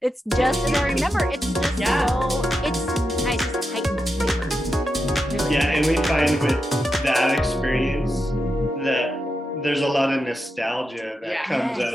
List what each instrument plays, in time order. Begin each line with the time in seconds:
0.31 wobble bass D#1, string machine F#3 C#4 A#4 F5, ambient pad D#4, synth stab F4 F#4 A#4 C#5, kick, closed hi-hat, shaker
0.45 cross-stick, shaker
0.53 open hi-hat, shaker
0.67 closed hi-hat, shaker
0.75 ambient pad A#4, kick, clap, shaker
0.89 wobble bass A#1, cross-stick, shaker
0.97 open hi-hat, shaker
1.10 wobble bass D#2, shaker
1.20 synth stab F4 F#4 A#4 C#5, kick, closed hi-hat, shaker
1.34 shaker
1.42 wobble bass A#1, open hi-hat, high conga, shaker
1.55 synth stab F4 F#4 A#4 C#5, kick, closed hi-hat, shaker
1.63 kick, clap, shaker
1.77 closed hi-hat, high conga, shaker
1.86 wobble bass A#1, synth stab F4 F#4 A#4 C#5, open hi-hat, shaker
1.99 closed hi-hat, shaker
2.08 wobble bass D#1, kick, closed hi-hat, shaker
2.21 cross-stick, shaker
2.30 open hi-hat, shaker
2.44 synth stab F4 F#4 A#4 C#5, closed hi-hat, shaker
2.52 kick, clap, shaker
2.66 wobble bass A#1, cross-stick, shaker
2.74 open hi-hat, shaker
2.88 wobble bass D#2, synth stab F4 F#4 A#4 C#5, shaker
2.96 kick, closed hi-hat, shaker
3.10 open hi-hat, shaker
3.18 wobble bass D#1, open hi-hat, high conga, shaker
3.32 kick, closed hi-hat, shaker
3.40 kick, clap, shaker
3.54 synth stab F4 F#4 A#4 C#5, closed hi-hat, shaker
3.62 open hi-hat, shaker
3.76 closed hi-hat, shaker
3.84 wobble bass B1, ambient pad B3, string machine C#4 D#4 F#4 G#4, synth pluck C#5, kick, closed hi-hat, shaker
3.98 cross-stick, shaker
4.06 ambient pad F#4, open hi-hat, shaker
4.20 synth pluck A#4, closed hi-hat, shaker
4.29 kick, clap, shaker
4.42 wobble bass F#1, cross-stick, shaker
4.51 synth pluck G#4, open hi-hat, shaker
4.64 wobble bass F#1, shaker
4.73 synth stab D#4 F#4 G#4 C#5, kick, closed hi-hat, shaker
4.86 synth pluck C#5, shaker
4.95 wobble bass F#1, open hi-hat, high conga, shaker
5.08 synth stab D#4 F#4 G#4 C#5, kick, closed hi-hat, shaker
5.17 synth pluck C#5, kick, clap, shaker
5.30 closed hi-hat, high conga, shaker
5.39 wobble bass F#1, synth stab D4 F#4 G#4 B4, open hi-hat, shaker
5.53 closed hi-hat, shaker
5.61 wobble bass A#1, string machine B3 D4, kick, closed hi-hat, shaker
5.75 cross-stick, shaker
5.80 ambient pad F5, open hi-hat, shaker
5.85 ambient pad D6
5.97 synth stab D4 F#4 G#4 B4, closed hi-hat, shaker
6.05 kick, clap, shaker
6.19 wobble bass F2, synth pluck A#4, cross-stick, shaker
6.27 open hi-hat, high conga, shaker
6.40 wobble bass A#2, synth stab D4 F#4 G#4 B4, shaker
6.49 synth pluck A#4, kick, closed hi-hat, shaker
6.63 open hi-hat, shaker
6.71 wobble bass A#2, synth stab D4 F#4 G#4 B4, open hi-hat, high conga, shaker
6.85 synth pluck D5, kick, closed hi-hat, shaker
6.93 kick, clap, shaker
7.06 synth pluck D5, cross-stick, closed hi-hat, shaker
7.15 synth stab F4 F#4 A#4 C#5, open hi-hat, shaker
7.29 closed hi-hat, shaker
7.38 wobble bass D#1, string machine F#3 C#4 A#4 F5, ambient pad D#4, synth stab F4 F#4 A#4 C#5, synth pluck D#5, kick
7.46 ambient pad A#4
7.53 ambient pad F5